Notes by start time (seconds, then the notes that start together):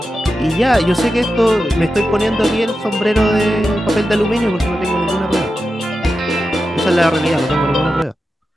Already playing: F3 C4 E4
0.02 C3 C5, closed hi-hat
0.14 D5
0.25 A#1 A#2 D4 F4, kick, closed hi-hat
0.50 F4 A4, closed hi-hat
0.62 G4
0.74 A#1 F3 D5, kick, closed hi-hat
0.87 C5
0.98 D4 A4, snare, closed hi-hat
1.22 F3 C5, closed hi-hat
1.35 G4
1.47 F4 A#4, closed hi-hat
1.59 C5
1.70 F1 F2 F4, kick, closed hi-hat
1.74 C4
1.95 E4 A4, closed hi-hat
2.08 G4
2.19 F3 D5, closed hi-hat
2.32 C5
2.44 C4 A4, snare, closed hi-hat
2.68 C3 C5, closed hi-hat
2.80 G4
2.92 A#4 C5, closed hi-hat
3.03 C5
3.16 A1 A2 A3 A#3 C#4 G4, kick, closed hi-hat
3.40 C#4 A4, closed hi-hat
3.52 G4
3.64 A1 A3 D5, kick, closed hi-hat
3.77 C#5
3.88 A#3 A4, snare, closed hi-hat
4.12 E3 C#5, closed hi-hat
4.24 G4
4.36 G4 A#4, closed hi-hat
4.48 C#5
4.60 D2 D3 C4 F4, kick, closed hi-hat
4.84 E4 A4, closed hi-hat
4.96 G4
5.08 F3 D5, closed hi-hat
5.19 C5
5.31 A4, snare, closed hi-hat
5.35 C4
5.56 A2 C5, closed hi-hat
5.67 A4
5.80 F4 C5, closed hi-hat
5.92 D5
6.03 F2 A#3 F4, kick, snare
6.18 C4
6.28 E4 A4, snare
6.40 G4
6.53 F2 F3 D5, snare
6.65 C5
6.77 C4 A4, snare
6.89 snare
7.01 C3 C5, snare
7.13 G4, snare
7.25 A#4 C5, snare
7.37 C5, snare
7.49 C2 C3 G3 A#3 E4 G4 E5 E6
7.74 C5
7.85 A#4 F6
7.94 G3 E6
7.98 G4 A4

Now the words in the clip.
Y ya, yo sé que esto, me estoy poniendo aquí el sombrero de papel de aluminio porque no tengo ninguna prueba. Esa es la realidad, no tengo ninguna prueba.